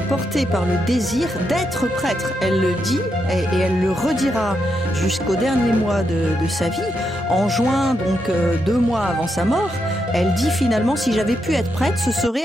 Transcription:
0.00 G2 E4 G4 C5 E5, cowbell, low timbale, short guiro
0.16 C5, low conga, short guiro
0.34 F2, cowbell, long guiro
0.50 G#4 F5
0.69 F4 G#4 C5, cowbell, high conga, short guiro
0.88 short guiro
1.03 C2 A#4, cowbell, high conga, long guiro
1.20 F4 G#4 A#4 C5
1.38 C2 F4 G#4 C5 D#5, cowbell, high conga, low timbale, short guiro
1.56 F5, short guiro
1.73 C2 C5, cowbell, long guiro
2.07 E4 G4 C5, cowbell, high conga, short guiro
2.26 short guiro
2.42 G2, cowbell, high conga, low conga, long guiro
2.59 E4 G4 C5
2.77 G2 E4 G4 C5, cowbell, high conga, low conga, low timbale, short guiro
2.95 short guiro
3.12 F2 F5, cowbell, long guiro
3.25 G5
3.30 G#5
3.45 F4 G#4 C5, cowbell, high conga, short guiro
3.64 short guiro
3.81 C2, cowbell, long guiro
3.98 F4 G#4 C5 F5
4.16 C2 F4 G#4 C5 D#5, cowbell, high conga, short guiro
4.34 C5, short guiro
4.48 F2 B4, cowbell
4.52 C5, long guiro
4.85 F4 G#4 C5, cowbell, high conga, high timbale, short guiro
5.02 high timbale, short guiro
5.20 C2 F5, cowbell, high conga, low conga, high timbale, long guiro
5.37 F4 G#4 A#4 D#5, low timbale
5.54 C2 F4 G#4 C5 F5, cowbell, high conga, low conga, short guiro
5.73 low timbale, short guiro
5.90 F2, cowbell, long guiro
6.24 F4 G#4 C5 G#5, cowbell, high conga, short guiro
6.44 short guiro
6.59 G#2 F4 G#4 C5 F5, cowbell, long guiro
6.78 F4 G#4 C5
6.94 C2 F4 G#4 C5 F5, cowbell, high conga, low timbale, short guiro
7.13 short guiro
7.29 A#1 F5, cowbell, long guiro
7.64 F4 A#4 C#5, cowbell, high conga, short guiro
7.83 D#5, short guiro
7.99 C#2 F4 A#4 C#5, cowbell, high conga, low conga, long guiro
8.16 F4 A#4 C#5
8.33 F2 F4 A#4 C#5, cowbell, high conga, low conga, short guiro
8.52 short guiro
8.68 C2, cowbell, long guiro
9.02 E4 G4 C5 G5, cowbell, high conga, short guiro
9.22 short guiro
9.37 E2 E4 G4 C5 E5, cowbell, high conga, long guiro
9.55 E4 G4 C5
9.72 G2 E4 G4 C5 E5, cowbell, high conga, short guiro
9.90 short guiro
10.08 F2 F5, cowbell, long guiro
10.42 F4 G#4 C5 F5, cowbell, high conga, short guiro
10.60 short guiro
10.76 G#2 F4 G#4 C5, cowbell, high conga, low conga, long guiro
10.94 F4 G#4 C5
11.11 C2 F4 G#4 C5, cowbell, high conga, low conga, low timbale, short guiro
11.30 short guiro
11.47 F2, cowbell, long guiro
11.82 F4 G#4 C5 G#5, cowbell, high conga, short guiro
12.00 short guiro
12.16 G#2 F4 G#4 C5 F5, cowbell, high conga, long guiro

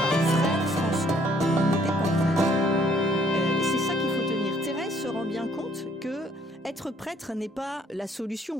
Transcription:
Already playing: C3 G3 C4 G4 C5
0.11 E3 G3 C4 E4 D5
0.27 G4 B4
0.43 G2 E4 C5
0.60 C4
0.76 E3 G3 C4 E4 G4
0.92 G3 C4 E4
1.09 C3 E4
1.25 G3
1.40 E3 G3 C4 E4
1.57 G3
1.73 G2 G4
1.89 G3
2.04 E3 G3 C4 E4 G4
2.21 E4
2.36 C3 E3 G3 C4 E4 C5
2.41 E4 G4

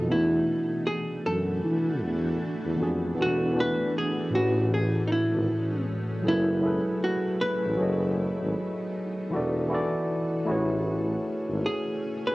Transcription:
Already playing: B2 C4 D#4 F#4 A4
0.07 E2 E3 A3 B3 D4 F#4
0.11 A3 E4 F#4
0.87 G#4
1.26 F#2 A4
1.64 E3
2.03 E2
2.65 E2
2.76 F2 E3 B3 D4
2.81 F#4 G#4
3.15 E3 B3 D4
3.19 E1 F#4 A4
3.53 E3 B3 D4
3.57 A3 F#4 B4
3.98 G#4
4.30 A1 A2 E3 G#3 A3 C#4 F#4
4.35 F#4 G#4 B4
4.74 G#4
5.07 D#4
5.12 E4
5.34 G#1
6.22 F#1 F#3 A3 E4 G#4 B4 G#5
6.27 E4 A4 B4
6.61 F#3 E4 G#4
6.66 A4 B4
7.04 F#4
7.41 B4
7.66 A1
7.77 F#1 F#3 A3 B3 D#4 F#4 G#4 A4
7.81 C#5 D#5
8.42 G#1
9.30 E1 E3 E4 F#4
9.35 A4 D5
9.69 E3 E4 F#4
9.73 A4 D5
10.46 A1 A3 C#4 E4 F#4 G#4
10.50 G#4 B4 C#5
11.50 G#1
11.66 G#4
12.27 B4

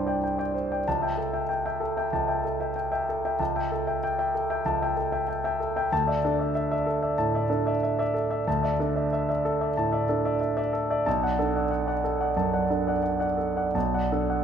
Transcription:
Already playing: C2 G2 D4 C5 D5 G5 C6 D6 G6 C7
0.07 D5 G5
0.24 G5
0.38 D5 G5
0.54 C5
0.72 D5 G5
0.88 C#2 A5
1.02 E5 G5
1.17 A4
1.33 E5 G5
1.49 G5
1.66 E5 G5
1.80 A4
1.97 E5 G5
2.13 C#2 A5
2.28 E5 G5
2.45 A4
2.60 E5 G5
2.76 G5
2.92 E5 G5
3.09 A4
3.25 E5 G5
3.39 C#2 A5
3.56 E5 G5
3.72 A4
3.87 E5 G5
4.04 G5
4.18 E5 G5
4.35 A4
4.50 E5 G5
4.65 C#2 A5
4.82 E5 G5
4.97 A4
5.12 E5 G5
5.29 G5
5.44 E5 G5
5.60 A4
5.76 E5 G5
5.93 D2 A5
6.07 D5 E5
6.24 D4 A4
6.39 D5 E5
6.55 E5
6.71 D5 E5
6.86 A4
7.02 D5 E5
7.18 A2 A5
7.34 D5 E5
7.50 D4 A4
7.66 D5 E5
7.83 E5
7.99 D5 E5
8.14 A4
8.30 D5 E5
8.47 D2 A5
8.63 D5 E5
8.79 D4 A4
8.96 D5 E5
9.13 E5
9.29 D5 E5
9.45 A4
9.61 D5 E5
9.77 A2 A5
9.92 D5 E5
10.09 D4 A4
10.25 D5 E5
10.41 E5
10.57 D5 E5
10.73 A4
10.90 D5 E5
11.06 B1 A5
11.23 D5 F#5
11.39 D4 A4
11.56 D5 F#5
11.71 F#5
11.87 D5 F#5
12.04 A4
12.20 D5 F#5
12.37 F#2 A5
12.53 D5 F#5
12.70 D4 A4
12.87 D5 F#5
13.03 F#5
13.19 D5 F#5
13.38 A4
13.56 D5 F#5
13.75 B1 A5
13.94 D5 F#5
14.12 D4 A4
14.30 D5 F#5

